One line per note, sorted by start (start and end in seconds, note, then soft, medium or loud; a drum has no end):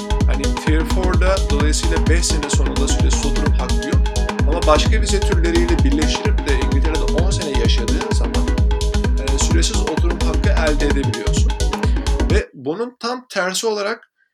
0.00 12.41 G#4 medium
0.00 12.41 D#5 medium
0.00 1.77 B5 medium
0.10 0.17 F#1 loud
0.10 closed hi-hat soft
0.10 percussion blips medium
0.21 kick loud
0.21 closed hi-hat medium
0.34 0.36 G#3 loud
0.34 closed hi-hat soft
0.44 0.52 G#1 loud
0.44 0.51 G#3 medium
0.44 0.48 B3 loud
0.44 0.51 D#4 medium
0.44 0.51 F#4 medium
0.44 0.51 B4 medium
0.44 open hi-hat loud
0.57 closed hi-hat soft
0.57 percussion blips medium
0.67 kick loud
0.67 cross-stick medium
0.67 closed hi-hat soft
0.67 percussion blips medium
0.80 0.83 A#3 medium
0.80 percussion blips loud
0.90 0.99 G#1 medium
0.90 0.93 B3 loud
0.90 open hi-hat medium
0.90 percussion blips medium
1.03 1.10 G#1 medium
1.03 1.09 G#3 medium
1.03 1.09 D#4 medium
1.03 1.09 F#4 medium
1.03 1.09 B4 medium
1.03 closed hi-hat soft
1.03 percussion blips medium
1.14 1.19 G#3 medium
1.14 kick loud
1.14 open hi-hat soft
1.27 1.33 G#1 medium
1.27 percussion blips medium
1.37 1.45 G#1 medium
1.37 open hi-hat medium
1.50 1.56 G#1 loud
1.50 1.52 G#3 loud
1.50 open hi-hat soft
1.60 1.64 B3 loud
1.60 kick loud
1.60 cross-stick medium
1.60 closed hi-hat medium
1.73 5.49 G#5 medium
1.73 closed hi-hat soft
1.83 1.92 G#1 loud
1.83 open hi-hat loud
1.83 percussion blips medium
1.96 2.03 G#1 medium
1.96 1.99 A#3 medium
1.96 closed hi-hat soft
1.96 percussion blips medium
2.06 2.09 B3 loud
2.06 kick loud
2.06 closed hi-hat medium
2.20 closed hi-hat soft
2.30 2.38 G#1 loud
2.30 2.37 G#3 loud
2.30 2.36 G#3 medium
2.30 2.37 D#4 medium
2.30 2.37 F#4 medium
2.30 2.37 B4 loud
2.30 open hi-hat loud
2.43 closed hi-hat soft
2.43 percussion blips medium
2.53 kick loud
2.53 cross-stick medium
2.53 closed hi-hat soft
2.66 2.68 G#3 loud
2.66 cross-stick medium
2.66 percussion blips medium
2.76 2.85 G#1 medium
2.76 2.80 B3 loud
2.76 open hi-hat loud
2.76 percussion blips medium
2.89 2.96 G#1 medium
2.89 2.99 G#3 medium
2.89 2.99 D#4 medium
2.89 2.99 F#4 medium
2.89 2.98 B4 loud
2.89 closed hi-hat soft
2.89 percussion blips medium
3.00 kick loud
3.00 open hi-hat soft
3.00 percussion blips medium
3.13 3.19 G#1 medium
3.13 3.16 A#3 medium
3.13 percussion blips medium
3.23 3.37 D#1 loud
3.23 3.27 A#3 medium
3.23 open hi-hat medium
3.36 3.42 G#1 medium
3.36 3.40 G#3 medium
3.36 3.42 G#3 loud
3.36 3.42 D#4 medium
3.36 3.42 F#4 medium
3.36 3.42 B4 loud
3.36 open hi-hat soft
3.46 3.48 G#3 loud
3.46 kick loud
3.46 cross-stick medium
3.46 closed hi-hat medium
3.59 3.64 F#3 medium
3.59 closed hi-hat soft
3.59 percussion blips medium
3.69 3.78 G#1 medium
3.69 3.73 A#3 medium
3.69 open hi-hat loud
3.82 closed hi-hat soft
3.92 3.98 G#3 medium
3.92 kick loud
3.92 closed hi-hat medium
4.06 closed hi-hat soft
4.06 percussion blips medium
4.16 4.24 G#1 loud
4.16 4.23 G#3 medium
4.16 4.23 D#4 medium
4.16 4.23 F#4 medium
4.16 4.23 B4 medium
4.16 open hi-hat loud
4.29 4.31 G#3 loud
4.29 closed hi-hat soft
4.29 percussion blips medium
4.39 4.43 B3 loud
4.39 kick loud
4.39 cross-stick medium
4.39 closed hi-hat medium
4.52 percussion blips medium
4.62 4.71 G#1 medium
4.62 open hi-hat medium
4.62 percussion blips medium
4.75 4.82 G#1 medium
4.75 4.81 G#3 medium
4.75 4.78 A#3 medium
4.75 4.81 D#4 medium
4.75 4.81 F#4 medium
4.75 4.81 B4 loud
4.75 closed hi-hat soft
4.75 percussion blips medium
4.85 4.88 B3 medium
4.85 kick loud
4.85 open hi-hat soft
4.99 5.05 G#1 medium
5.09 5.17 G#1 medium
5.09 5.15 G#3 medium
5.09 open hi-hat medium
5.22 5.28 G#1 loud
5.22 open hi-hat soft
5.22 percussion blips medium
5.32 kick loud
5.32 cross-stick medium
5.32 closed hi-hat medium
5.45 5.47 G#3 loud
5.45 9.21 B5 medium
5.45 closed hi-hat soft
5.55 5.64 G#1 loud
5.55 5.59 B3 loud
5.55 open hi-hat loud
5.55 percussion blips medium
5.68 5.75 G#1 medium
5.68 closed hi-hat soft
5.68 percussion blips medium
5.79 kick loud
5.79 closed hi-hat medium
5.79 percussion blips medium
5.92 5.95 A#3 medium
5.92 closed hi-hat soft
6.02 6.10 G#1 loud
6.02 6.09 G#3 loud
6.02 6.04 B3 loud
6.02 6.09 D#4 medium
6.02 6.09 F#4 medium
6.02 6.09 B4 loud
6.02 open hi-hat medium
6.15 closed hi-hat soft
6.15 percussion blips medium
6.25 6.31 G#3 medium
6.25 kick loud
6.25 cross-stick medium
6.25 closed hi-hat medium
6.38 percussion blips medium
6.48 6.57 G#1 medium
6.48 open hi-hat medium
6.48 percussion blips medium
6.61 6.68 G#1 medium
6.61 6.63 G#3 loud
6.61 6.71 G#3 medium
6.61 6.71 D#4 medium
6.61 6.71 F#4 medium
6.61 6.71 B4 loud
6.61 closed hi-hat soft
6.61 percussion blips medium
6.72 6.76 B3 loud
6.72 kick loud
6.72 open hi-hat soft
6.85 6.91 G#1 medium
6.85 percussion blips medium
6.95 7.10 D#1 loud
6.95 open hi-hat medium
6.95 percussion blips medium
7.08 7.14 G#1 medium
7.08 7.11 A#3 medium
7.08 open hi-hat soft
7.18 7.26 G#1 loud
7.18 7.21 B3 loud
7.18 kick loud
7.18 cross-stick medium
7.18 closed hi-hat medium
7.31 7.38 G#2 loud
7.31 closed hi-hat soft
7.41 7.47 G#3 medium
7.41 open hi-hat medium
7.54 7.61 F#1 loud
7.54 closed hi-hat soft
7.54 percussion blips medium
7.65 kick loud
7.65 closed hi-hat medium
7.78 7.80 G#3 loud
7.78 closed hi-hat soft
7.88 7.96 G#1 loud
7.88 7.95 G#3 medium
7.88 7.92 B3 loud
7.88 7.95 D#4 medium
7.88 7.95 F#4 medium
7.88 7.95 B4 medium
7.88 open hi-hat medium
8.01 closed hi-hat soft
8.01 percussion blips medium
8.11 kick loud
8.11 cross-stick medium
8.11 closed hi-hat medium
8.11 percussion blips medium
8.24 8.27 A#3 medium
8.24 percussion blips medium
8.34 8.43 G#1 medium
8.34 8.37 B3 loud
8.34 open hi-hat medium
8.34 percussion blips medium
8.48 8.54 G#1 medium
8.48 8.53 G#3 medium
8.48 8.53 D#4 medium
8.48 8.53 F#4 medium
8.48 8.53 B4 medium
8.48 closed hi-hat soft
8.48 percussion blips medium
8.58 8.64 G#3 medium
8.58 kick loud
8.58 open hi-hat soft
8.71 8.77 G#1 medium
8.71 percussion blips medium
8.81 8.89 G#1 medium
8.81 open hi-hat medium
8.94 9.00 G#1 loud
8.94 8.96 G#3 loud
8.94 open hi-hat soft
9.04 9.08 B3 loud
9.04 kick loud
9.04 cross-stick medium
9.04 closed hi-hat medium
9.17 12.41 A#5 medium
9.17 closed hi-hat soft
9.28 9.36 G#1 loud
9.28 open hi-hat medium
9.28 percussion blips medium
9.41 9.47 G#1 medium
9.41 9.44 A#3 medium
9.41 closed hi-hat soft
9.41 percussion blips medium
9.51 9.53 B3 loud
9.51 kick loud
9.51 closed hi-hat medium
9.64 closed hi-hat soft
9.74 9.82 G#1 loud
9.74 9.80 G#3 medium
9.74 9.81 G#3 medium
9.74 9.81 D#4 medium
9.74 9.81 F#4 medium
9.74 9.81 B4 loud
9.74 open hi-hat medium
9.87 closed hi-hat soft
9.87 percussion blips medium
9.97 kick loud
9.97 cross-stick medium
9.97 closed hi-hat medium
10.10 10.12 G#3 loud
10.10 cross-stick medium
10.10 closed hi-hat soft
10.10 percussion blips loud
10.20 10.29 G#1 medium
10.20 10.24 B3 loud
10.20 open hi-hat medium
10.20 percussion blips medium
10.34 10.40 G#1 medium
10.34 closed hi-hat soft
10.34 percussion blips medium
10.44 kick loud
10.44 open hi-hat soft
10.44 percussion blips medium
10.57 10.63 G#1 medium
10.57 10.60 A#3 medium
10.57 closed hi-hat soft
10.57 percussion blips medium
10.67 10.82 D#1 loud
10.67 10.71 D#4 medium
10.67 open hi-hat medium
10.80 10.87 G#1 medium
10.80 10.86 G#3 loud
10.80 10.86 D#4 medium
10.80 10.86 F#4 medium
10.80 10.86 B4 loud
10.80 open hi-hat soft
10.90 10.99 G#1 loud
10.90 10.94 G#3 loud
10.90 cross-stick medium
10.90 closed hi-hat medium
11.03 11.10 G#2 loud
11.03 closed hi-hat soft
11.03 percussion blips medium
11.14 11.19 G#4 loud
11.14 open hi-hat medium
11.27 11.33 F#1 loud
11.27 11.31 D#3 loud
11.27 closed hi-hat soft
11.37 11.43 G#3 medium
11.37 12.41 C#4 medium
11.37 12.41 C#5 medium
11.37 kick loud
11.37 closed hi-hat medium
11.50 closed hi-hat soft
11.50 percussion blips medium
11.60 11.68 G#1 loud
11.60 11.67 G#3 medium
11.60 11.67 D#4 medium
11.60 11.67 F#4 medium
11.60 11.67 B4 medium
11.60 open hi-hat loud
11.73 11.75 G#3 loud
11.73 closed hi-hat soft
11.73 percussion blips medium
11.83 11.87 B3 loud
11.83 kick loud
11.83 cross-stick loud
11.83 closed hi-hat medium
11.96 percussion blips loud
12.07 12.15 G#1 medium
12.07 open hi-hat medium
12.07 percussion blips medium
12.20 12.26 G#1 medium
12.20 12.25 G#3 medium
12.20 12.23 A#3 medium
12.20 12.25 D#4 medium
12.20 12.25 F#4 medium
12.20 12.25 B4 medium
12.20 closed hi-hat soft
12.20 percussion blips medium
12.30 12.32 B3 loud
12.30 kick loud
12.30 open hi-hat soft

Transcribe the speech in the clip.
Hani Tier 4'da dolayısıyla 5 sene sonunda süresiz oturum hakkı yok. Ama başka vize türleriyle birleştirip de İngiltere'de 10 sene yaşadığın zaman e, süresiz oturum hakkı elde edebiliyorsun. Ve bunun tam tersi olarak